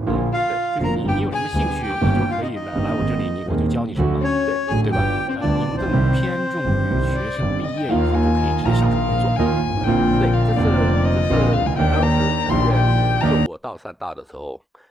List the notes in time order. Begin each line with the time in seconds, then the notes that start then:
0.02 A1
0.06 A#1 A#2 D3 F3 A#3 F4
0.32 F4 F5
0.80 F1 F2 D3 F3 A#3 F4 A#4
0.84 A#5
1.04 G1 G2 D3 G3 B3 G4
1.08 G4 G5
1.32 G#4 G#5
1.53 D2 D3 G3 B3 G4
1.81 G4 G5
2.01 G1 G2 D#3 A#3 C#4 G4
2.30 F4 F5
2.42 D#4 D#5
2.54 D#4 D#5
2.74 G1 G2 D#3 A#3 C#4 G4
2.98 G#1 G#2 D#3 A#3 C4 G#4
3.48 D#1 D#2 D#3 A#3 C4 G#4
3.96 D2 D3 F#3 A3 F#4
4.20 C#4 C#5
4.68 A1 A2 D3 F#3 A3 F#4 G#4 G#5
4.91 G1 G4 G5
4.96 G1 G2 D3 G3 B3 F4
5.28 C4 C5
5.38 D4 D5
5.43 D2 D3 G3 B3 F4
5.68 A#1
5.75 A1 C4 C5
5.80 A#1
5.85 B1
5.92 C2 C3 D#3 G3 C4 G4
6.66 G1 G2 D#3 G3 C4 G4
6.90 C2 C3 D#3 G3 C4 G4
7.15 D5
7.39 G1 G2 D#3 G3 C4 G4
7.64 D#5
7.77 G5
7.89 D#2 D#3 F3 A#3 D#4 F4 A#4 F5
8.14 G#5
8.63 A#1 A#2 D#3 F3 A#3 D#4 F4 A#4 A#5
8.67 F4
8.88 F5
9.36 D#2 D#3 F3 A#3 D#4 F4 A#4 G#5
9.62 G#1
9.69 G1
9.77 G#1
9.81 A1 A#1 G5
9.85 A#1 A#2 D3 A#3 C4 D4 F4 A#4
10.33 F5
10.56 F1 F2 D3 A#3 C4 D4 F4 A#4 D5
11.04 D#5
11.29 A#1 A#2 D3 A#3 C4 D4 F4 A#4
11.53 C#2 F5
11.61 C2
11.66 C#2 G#5
11.73 D2 D#3
11.77 D#2 D#3 A#3 D4 G4 G5
12.02 A#5
12.48 A#1 A#2 D#3 A#3 D4 G4 C6
12.73 G5
13.21 D#2 D#3 A#3 D4 D#4 G4 A#5